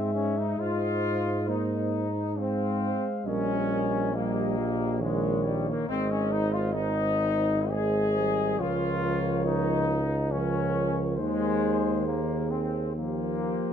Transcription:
0.00 0.54 G#2 medium
0.00 1.49 G#3 medium
0.00 0.14 C4 medium
0.00 0.54 G#4 medium
0.00 0.58 E5 medium
0.14 0.35 C#4 medium
0.37 0.59 D#4 medium
0.58 2.94 G#2 medium
0.58 1.49 F4 loud
0.58 2.23 C5 medium
0.58 1.47 D#5 medium
1.48 2.10 A#3 medium
1.48 2.37 D#4 medium
1.48 2.09 D#5 medium
2.36 3.26 G#3 medium
2.36 3.08 C4 medium
2.36 2.82 C5 medium
2.36 3.28 F5 medium
2.83 3.25 C5 medium
3.25 5.85 A#1 medium
3.25 4.13 G3 medium
3.25 4.12 C#4 medium
3.25 3.69 A#4 medium
3.25 4.11 D#5 medium
3.70 4.13 A#4 medium
4.11 4.56 G3 medium
4.11 5.01 A#3 medium
4.11 4.98 D#5 medium
4.16 5.00 G4 medium
4.58 5.02 F3 medium
4.99 5.88 D#3 medium
4.99 5.45 G#3 medium
4.99 5.89 A#4 medium
4.99 5.86 C#5 medium
5.44 5.67 G3 medium
5.69 5.90 A#3 medium
5.88 8.61 G#1 medium
5.88 6.72 G#3 medium
5.88 6.10 C4 loud
5.88 6.71 C5 medium
5.88 6.71 D#5 medium
6.11 6.32 C#4 medium
6.31 6.53 D#4 medium
6.52 6.75 F4 medium
6.73 7.69 G#3 medium
6.73 7.70 D#4 loud
6.73 7.69 C5 medium
6.73 7.70 D#5 medium
7.70 8.18 G#3 medium
7.70 8.58 G#4 medium
7.70 8.57 C5 medium
7.70 8.60 D#5 medium
8.17 8.61 G3 medium
8.59 11.20 C#2 medium
8.59 10.16 F3 medium
8.59 9.45 F4 loud
8.59 10.17 A#4 medium
8.59 10.14 C#5 medium
9.45 10.30 D#4 medium
10.31 11.21 F3 medium
10.31 11.00 C#4 medium
10.31 11.17 A#4 medium
10.31 11.17 C#5 medium
11.16 13.64 D#2 medium
11.16 12.68 D#3 medium
11.16 12.03 G#3 medium
11.16 12.67 C5 medium
11.21 12.98 G#4 medium
12.07 12.51 A#3 medium
12.50 12.96 C4 medium
12.96 13.73 F3 medium
12.96 13.73 A#3 medium
12.96 13.73 G4 medium
12.96 13.73 C5 medium

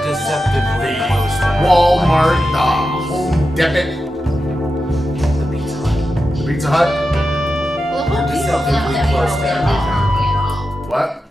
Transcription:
0.00 2.33 B3 medium
0.00 2.33 D4 medium
0.00 2.33 F4 medium
0.00 2.33 A4 medium
0.00 0.17 D5 medium
0.14 0.76 G5 medium
0.14 cajon slap soft
0.46 0.75 G1 medium
0.46 cajon bass loud
0.78 1.09 F5 medium
0.78 cajon slap soft
1.09 1.38 G1 medium
1.09 1.40 G5 medium
1.09 cajon slap soft
1.41 2.00 G1 medium
1.41 2.07 G5 medium
1.41 cajon slap loud
1.72 cajon slap soft
2.04 2.34 C2 medium
2.04 3.28 C6 loud
2.04 cajon slap soft
2.06 cajon slap soft
2.35 3.27 D2 medium
2.35 6.13 C4 medium
2.35 6.13 E4 medium
2.35 6.13 F#4 medium
2.35 6.12 A4 medium
2.35 cajon bass loud
2.68 cajon slap soft
2.99 cajon slap soft
3.31 3.60 D2 medium
3.31 cajon slap loud
3.63 cajon slap soft
3.95 cajon slap soft
4.26 4.56 D2 medium
4.26 cajon bass loud
4.26 cajon slap soft
4.58 cajon slap soft
4.89 5.19 D2 medium
4.89 cajon slap soft
5.21 5.81 D2 medium
5.21 cajon slap loud
5.53 cajon slap soft
5.85 6.14 A1 medium
5.85 cajon slap soft
6.15 7.08 D2 loud
6.15 9.93 E3 medium
6.15 9.93 C4 medium
6.15 9.93 F#4 medium
6.15 9.93 A4 medium
6.15 cajon bass loud
6.48 cajon slap soft
6.80 7.12 D5 medium
6.80 cajon slap soft
7.11 7.41 D2 medium
7.11 7.21 G4 medium
7.11 7.21 B4 medium
7.11 7.75 D5 medium
7.11 cajon slap loud
7.43 cajon slap soft
7.75 8.38 F5 medium
7.75 cajon slap soft
8.07 8.36 D2 medium
8.07 cajon bass loud
8.38 8.71 F5 medium
8.38 cajon slap soft
8.70 8.99 D2 medium
8.70 9.02 F5 medium
8.70 cajon slap soft
9.02 9.62 D2 medium
9.02 9.65 F5 medium
9.02 cajon slap loud
9.34 cajon slap soft
9.65 9.95 A1 medium
9.65 9.74 E5 medium
9.65 9.75 G5 medium
9.65 10.89 B5 loud
9.65 cajon bass medium
9.95 10.89 G1 medium
9.95 10.91 B3 medium
9.95 10.91 D4 medium
9.95 10.91 F4 medium
9.95 10.91 A4 medium
9.95 cajon bass loud
10.29 cajon slap soft
10.61 cajon slap soft

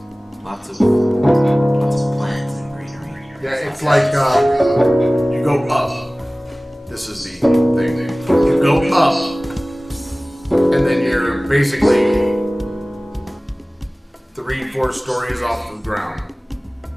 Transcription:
0.00 0.76 G#2 medium
0.00 0.77 G#3 medium
0.00 0.77 B3 medium
0.00 0.78 F#4 medium
0.00 0.81 A#4 medium
0.80 1.25 G#2 medium
0.80 1.23 G#3 soft
0.80 1.25 B3 medium
0.80 1.26 F#4 medium
0.80 1.26 A#4 medium
1.23 4.73 C#3 medium
1.23 4.74 G#3 medium
1.23 4.75 D#4 medium
1.23 3.87 F4 medium
1.28 3.88 B4 medium
3.90 4.32 D#5 medium
4.34 4.59 G#4 medium
4.34 4.58 F5 medium
4.60 5.02 F4 medium
4.60 4.79 C#5 medium
4.76 7.38 B2 medium
4.76 7.38 B3 medium
4.76 4.86 D4 medium
4.76 7.40 A#4 medium
4.81 7.42 D#4 medium
4.81 7.40 C#5 medium
7.42 8.31 B2 medium
7.42 8.31 B3 medium
7.42 8.31 D#4 soft
7.42 8.32 A#4 medium
7.42 8.32 C#5 medium
8.29 10.46 F#3 medium
8.29 10.47 C#4 medium
8.29 10.48 E4 medium
8.29 10.48 G#4 medium
8.33 10.49 B4 medium
10.51 11.84 F#3 medium
10.51 11.84 C#4 soft
10.51 11.84 E4 soft
10.51 11.85 G#4 soft
10.51 11.85 B4 medium
11.82 13.39 G#3 medium
11.82 13.39 D#4 medium
11.82 13.39 F#4 medium
11.82 13.39 A#4 medium
11.87 13.39 B4 medium

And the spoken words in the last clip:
Lots of lots of plants and greenery. yeah, it's like uh, you go up. This is the thing. You go up, and then you're basically three, four stories off the ground,